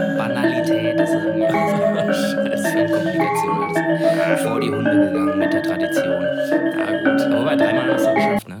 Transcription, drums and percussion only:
0, 0, Header, 1, 2, 480
1, 0, Start_track
1, 0, Tempo, 552690
1, 377, Time_signature, 4, 2, 24, 8
1, 7284, End_track
2, 0, Start_track
2, 0, Title_t, "Kendang"
2, 152, Note_on_c, 9, 62, 14
2, 152, Note_on_c, 9, 63, 32
2, 152, Note_on_c, 9, 64, 35
2, 238, Note_off_c, 9, 62, 0
2, 238, Note_off_c, 9, 63, 0
2, 238, Note_off_c, 9, 64, 0
2, 271, Note_on_c, 9, 62, 15
2, 358, Note_off_c, 9, 62, 0
2, 510, Note_on_c, 9, 62, 16
2, 596, Note_off_c, 9, 62, 0
2, 868, Note_on_c, 9, 62, 14
2, 868, Note_on_c, 9, 63, 36
2, 955, Note_off_c, 9, 62, 0
2, 955, Note_off_c, 9, 63, 0
2, 984, Note_on_c, 9, 62, 15
2, 1071, Note_off_c, 9, 62, 0
2, 1104, Note_on_c, 9, 64, 38
2, 1191, Note_off_c, 9, 64, 0
2, 1229, Note_on_c, 9, 62, 15
2, 1316, Note_off_c, 9, 62, 0
2, 1346, Note_on_c, 9, 62, 15
2, 1346, Note_on_c, 9, 64, 43
2, 1433, Note_off_c, 9, 62, 0
2, 1433, Note_off_c, 9, 64, 0
2, 1702, Note_on_c, 9, 62, 12
2, 1789, Note_off_c, 9, 62, 0
2, 1826, Note_on_c, 9, 62, 12
2, 1826, Note_on_c, 9, 63, 33
2, 1826, Note_on_c, 9, 64, 29
2, 1913, Note_off_c, 9, 62, 0
2, 1913, Note_off_c, 9, 63, 0
2, 1913, Note_off_c, 9, 64, 0
2, 2069, Note_on_c, 9, 62, 12
2, 2156, Note_off_c, 9, 62, 0
2, 2184, Note_on_c, 9, 62, 15
2, 2271, Note_off_c, 9, 62, 0
2, 2421, Note_on_c, 9, 62, 14
2, 2507, Note_off_c, 9, 62, 0
2, 2776, Note_on_c, 9, 62, 14
2, 2776, Note_on_c, 9, 64, 34
2, 2863, Note_off_c, 9, 62, 0
2, 2863, Note_off_c, 9, 64, 0
2, 2909, Note_on_c, 9, 62, 11
2, 2996, Note_off_c, 9, 62, 0
2, 3022, Note_on_c, 9, 63, 41
2, 3109, Note_off_c, 9, 63, 0
2, 3150, Note_on_c, 9, 62, 16
2, 3237, Note_off_c, 9, 62, 0
2, 3271, Note_on_c, 9, 62, 12
2, 3271, Note_on_c, 9, 64, 39
2, 3357, Note_off_c, 9, 62, 0
2, 3357, Note_off_c, 9, 64, 0
2, 3506, Note_on_c, 9, 63, 42
2, 3593, Note_off_c, 9, 63, 0
2, 3626, Note_on_c, 9, 62, 12
2, 3713, Note_off_c, 9, 62, 0
2, 3750, Note_on_c, 9, 62, 14
2, 3750, Note_on_c, 9, 64, 31
2, 3837, Note_off_c, 9, 62, 0
2, 3837, Note_off_c, 9, 64, 0
2, 3996, Note_on_c, 9, 62, 10
2, 3996, Note_on_c, 9, 63, 32
2, 3996, Note_on_c, 9, 64, 28
2, 4083, Note_off_c, 9, 62, 0
2, 4083, Note_off_c, 9, 63, 0
2, 4083, Note_off_c, 9, 64, 0
2, 4120, Note_on_c, 9, 62, 13
2, 4206, Note_off_c, 9, 62, 0
2, 4350, Note_on_c, 9, 62, 14
2, 4437, Note_off_c, 9, 62, 0
2, 4471, Note_on_c, 9, 62, 15
2, 4558, Note_off_c, 9, 62, 0
2, 4710, Note_on_c, 9, 62, 14
2, 4710, Note_on_c, 9, 63, 36
2, 4796, Note_off_c, 9, 62, 0
2, 4796, Note_off_c, 9, 63, 0
2, 4833, Note_on_c, 9, 62, 13
2, 4920, Note_off_c, 9, 62, 0
2, 4952, Note_on_c, 9, 64, 31
2, 5039, Note_off_c, 9, 64, 0
2, 5065, Note_on_c, 9, 62, 15
2, 5152, Note_off_c, 9, 62, 0
2, 5185, Note_on_c, 9, 62, 14
2, 5185, Note_on_c, 9, 64, 50
2, 5272, Note_off_c, 9, 62, 0
2, 5272, Note_off_c, 9, 64, 0
2, 5544, Note_on_c, 9, 62, 13
2, 5631, Note_off_c, 9, 62, 0
2, 5664, Note_on_c, 9, 62, 12
2, 5664, Note_on_c, 9, 63, 37
2, 5664, Note_on_c, 9, 64, 30
2, 5751, Note_off_c, 9, 62, 0
2, 5751, Note_off_c, 9, 63, 0
2, 5751, Note_off_c, 9, 64, 0
2, 5910, Note_on_c, 9, 62, 14
2, 5910, Note_on_c, 9, 63, 29
2, 5997, Note_off_c, 9, 62, 0
2, 5997, Note_off_c, 9, 63, 0
2, 6029, Note_on_c, 9, 62, 16
2, 6116, Note_off_c, 9, 62, 0
2, 6267, Note_on_c, 9, 62, 23
2, 6353, Note_off_c, 9, 62, 0
2, 6628, Note_on_c, 9, 62, 22
2, 6628, Note_on_c, 9, 64, 51
2, 6714, Note_off_c, 9, 62, 0
2, 6714, Note_off_c, 9, 64, 0
2, 6754, Note_on_c, 9, 62, 23
2, 6841, Note_off_c, 9, 62, 0
2, 6874, Note_on_c, 9, 63, 56
2, 6960, Note_off_c, 9, 63, 0
2, 6987, Note_on_c, 9, 62, 26
2, 7074, Note_off_c, 9, 62, 0
2, 7099, Note_on_c, 9, 62, 20
2, 7099, Note_on_c, 9, 64, 80
2, 7186, Note_off_c, 9, 62, 0
2, 7186, Note_off_c, 9, 64, 0
2, 7284, End_track
0, 0, End_of_file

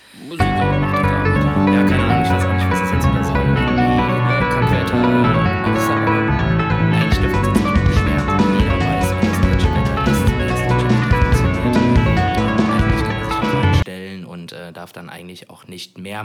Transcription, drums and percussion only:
0, 0, Header, 1, 2, 480
1, 0, Start_track
1, 0, Tempo, 419874
1, 464, Time_signature, 4, 2, 24, 8
1, 15804, End_track
2, 0, Start_track
2, 0, Title_t, "Drums"
2, 8137, Note_on_c, 9, 42, 69
2, 8142, Note_on_c, 9, 36, 98
2, 8251, Note_off_c, 9, 42, 0
2, 8256, Note_off_c, 9, 36, 0
2, 8390, Note_on_c, 9, 42, 57
2, 8504, Note_off_c, 9, 42, 0
2, 8629, Note_on_c, 9, 42, 69
2, 8639, Note_on_c, 9, 38, 97
2, 8743, Note_off_c, 9, 42, 0
2, 8754, Note_off_c, 9, 38, 0
2, 8866, Note_on_c, 9, 36, 72
2, 8875, Note_on_c, 9, 42, 54
2, 8981, Note_off_c, 9, 36, 0
2, 8987, Note_on_c, 9, 36, 82
2, 8990, Note_off_c, 9, 42, 0
2, 9001, Note_on_c, 9, 38, 29
2, 9101, Note_off_c, 9, 36, 0
2, 9108, Note_on_c, 9, 36, 84
2, 9115, Note_off_c, 9, 38, 0
2, 9116, Note_on_c, 9, 42, 76
2, 9223, Note_off_c, 9, 36, 0
2, 9230, Note_off_c, 9, 42, 0
2, 9357, Note_on_c, 9, 42, 54
2, 9471, Note_off_c, 9, 42, 0
2, 9590, Note_on_c, 9, 42, 77
2, 9600, Note_on_c, 9, 38, 96
2, 9704, Note_off_c, 9, 42, 0
2, 9715, Note_off_c, 9, 38, 0
2, 9827, Note_on_c, 9, 36, 95
2, 9830, Note_on_c, 9, 42, 59
2, 9941, Note_off_c, 9, 36, 0
2, 9945, Note_off_c, 9, 42, 0
2, 10065, Note_on_c, 9, 42, 78
2, 10179, Note_off_c, 9, 42, 0
2, 10301, Note_on_c, 9, 42, 61
2, 10415, Note_off_c, 9, 42, 0
2, 10540, Note_on_c, 9, 42, 75
2, 10550, Note_on_c, 9, 38, 93
2, 10654, Note_off_c, 9, 42, 0
2, 10664, Note_off_c, 9, 38, 0
2, 10780, Note_on_c, 9, 36, 69
2, 10781, Note_on_c, 9, 42, 57
2, 10895, Note_off_c, 9, 36, 0
2, 10895, Note_off_c, 9, 42, 0
2, 10900, Note_on_c, 9, 36, 77
2, 11013, Note_on_c, 9, 42, 74
2, 11014, Note_off_c, 9, 36, 0
2, 11020, Note_on_c, 9, 36, 87
2, 11128, Note_off_c, 9, 42, 0
2, 11134, Note_off_c, 9, 36, 0
2, 11263, Note_on_c, 9, 42, 56
2, 11378, Note_off_c, 9, 42, 0
2, 11500, Note_on_c, 9, 42, 76
2, 11511, Note_on_c, 9, 38, 99
2, 11615, Note_off_c, 9, 42, 0
2, 11625, Note_off_c, 9, 38, 0
2, 11743, Note_on_c, 9, 36, 95
2, 11745, Note_on_c, 9, 42, 58
2, 11857, Note_off_c, 9, 36, 0
2, 11859, Note_off_c, 9, 42, 0
2, 11983, Note_on_c, 9, 42, 66
2, 12098, Note_off_c, 9, 42, 0
2, 12220, Note_on_c, 9, 42, 52
2, 12335, Note_off_c, 9, 42, 0
2, 12454, Note_on_c, 9, 42, 72
2, 12464, Note_on_c, 9, 38, 92
2, 12568, Note_off_c, 9, 42, 0
2, 12579, Note_off_c, 9, 38, 0
2, 12697, Note_on_c, 9, 42, 50
2, 12700, Note_on_c, 9, 36, 74
2, 12812, Note_off_c, 9, 42, 0
2, 12814, Note_off_c, 9, 36, 0
2, 12824, Note_on_c, 9, 36, 77
2, 12837, Note_on_c, 9, 38, 31
2, 12938, Note_off_c, 9, 36, 0
2, 12944, Note_on_c, 9, 36, 83
2, 12950, Note_on_c, 9, 42, 76
2, 12952, Note_off_c, 9, 38, 0
2, 13059, Note_off_c, 9, 36, 0
2, 13065, Note_off_c, 9, 42, 0
2, 13192, Note_on_c, 9, 42, 50
2, 13306, Note_off_c, 9, 42, 0
2, 13433, Note_on_c, 9, 42, 77
2, 13443, Note_on_c, 9, 38, 100
2, 13547, Note_off_c, 9, 42, 0
2, 13558, Note_off_c, 9, 38, 0
2, 13668, Note_on_c, 9, 36, 95
2, 13671, Note_on_c, 9, 42, 55
2, 13782, Note_off_c, 9, 36, 0
2, 13786, Note_off_c, 9, 42, 0
2, 13909, Note_on_c, 9, 42, 73
2, 14023, Note_off_c, 9, 42, 0
2, 14150, Note_on_c, 9, 42, 61
2, 14264, Note_off_c, 9, 42, 0
2, 14381, Note_on_c, 9, 42, 74
2, 14392, Note_on_c, 9, 38, 100
2, 14496, Note_off_c, 9, 42, 0
2, 14506, Note_off_c, 9, 38, 0
2, 14625, Note_on_c, 9, 36, 67
2, 14627, Note_on_c, 9, 42, 58
2, 14739, Note_off_c, 9, 36, 0
2, 14741, Note_off_c, 9, 42, 0
2, 14744, Note_on_c, 9, 36, 76
2, 14755, Note_on_c, 9, 38, 29
2, 14858, Note_off_c, 9, 36, 0
2, 14869, Note_off_c, 9, 38, 0
2, 15351, Note_on_c, 9, 38, 51
2, 15465, Note_off_c, 9, 38, 0
2, 15468, Note_on_c, 9, 48, 54
2, 15583, Note_off_c, 9, 48, 0
2, 15583, Note_on_c, 9, 45, 77
2, 15698, Note_off_c, 9, 45, 0
2, 15701, Note_on_c, 9, 43, 70
2, 15804, Note_off_c, 9, 43, 0
2, 15804, End_track
0, 0, End_of_file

